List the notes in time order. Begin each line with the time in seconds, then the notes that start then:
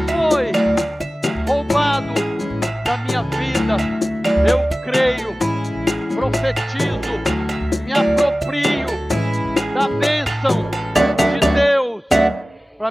Already playing: D2 D3 F#3 A3 E4 F#4
0.08 E5, high timbale, maracas
0.20 D2
0.31 high bongo, maracas
0.53 F#3 A3 E4 F#4 D5, high bongo, high timbale, claves, maracas
0.66 D2
0.77 muted steel-string acoustic guitar stroke, high bongo, high timbale, maracas
1.00 D3 E5, high bongo, maracas
1.22 F#3 A3 E4 F#4, high bongo, low bongo, high timbale, claves, maracas
1.35 D2
1.47 A4, high bongo, maracas
1.68 A1 E3 G#3 C#4 E4, high bongo, maracas
1.93 maracas
2.04 A1
2.16 G#4, high bongo, high timbale, claves, maracas
2.39 G#3 C#4 E4, high bongo, maracas
2.50 A1
2.62 E5, muted steel-string acoustic guitar stroke, high bongo, high timbale, maracas
2.85 A2 A4, high bongo, high timbale, claves, maracas
3.08 E3 G#3 C#4 E4, high bongo, low bongo, maracas
3.20 C#2
3.32 A4, high bongo, high timbale, maracas
3.54 D2 D3 F#3 A3 E4 F#4, high bongo, high timbale, claves, maracas
3.78 E5, high timbale, maracas
4.01 high bongo, maracas
4.24 F#3 A3 E4 F#4 D5, high bongo, high timbale, claves, maracas
4.36 D2
4.47 muted steel-string acoustic guitar stroke, high bongo, high timbale, maracas
4.70 D3 E5, high bongo, maracas
4.93 F#3 A3 E4 F#4, high bongo, low bongo, high timbale, claves, maracas
5.05 B1
5.18 A4, high bongo, maracas
5.40 A1 E3 G#3 C#4 E4, high bongo, maracas
5.65 maracas
5.75 A1
5.87 G#4, high bongo, high timbale, claves, maracas
6.09 G#3 C#4 E4, high bongo, maracas
6.21 A1
6.33 E5, muted steel-string acoustic guitar stroke, high bongo, high timbale, maracas
6.56 A2 A4, high bongo, high timbale, claves, maracas
6.79 E3 G#3 C#4 E4, high bongo, low bongo, low timbale, maracas
6.91 A1
7.03 A4, high bongo, high timbale, maracas
7.25 D2 D3 F#3 A3 E4 F#4, high bongo, high timbale, claves, maracas
7.49 E5, high timbale, maracas
7.60 D2
7.72 high bongo, maracas
7.95 F#3 A3 E4 F#4 D5, high bongo, high timbale, claves, maracas
8.07 D2
8.18 muted steel-string acoustic guitar stroke, high bongo, high timbale, maracas
8.41 D3 E5, high bongo, maracas
8.64 F#3 A3 E4 F#4, high bongo, low bongo, high timbale, low timbale, claves, maracas
8.76 D2
8.88 A4, high bongo, maracas
9.10 A1 E3 G#3 C#4 E4, high bongo, maracas
9.34 maracas
9.45 A1
9.56 G#4, high bongo, high timbale, claves, maracas
9.80 G#3 C#4 E4, high bongo, maracas
9.91 A1
10.03 E5, muted steel-string acoustic guitar stroke, high bongo, high timbale, maracas
10.26 A2 A4, high bongo, high timbale, claves, maracas
10.49 E3 G#3 C#4 E4, high bongo, low bongo, low timbale, maracas
10.61 A1
10.73 A4, high bongo, high timbale, maracas
10.95 D2 F#3 A3 D4 D5 E5 F#5, low bongo, high timbale, claves, maracas
11.18 D2 F#3 A3 D4 D5 E5 F#5, low bongo, high timbale, claves, maracas
11.42 D2 F#3 A3 D4 D5 E5 F#5, low bongo, high timbale, claves, maracas
12.11 D2 F#3 A3 D4 D5 E5 F#5, low bongo, high timbale, claves, maracas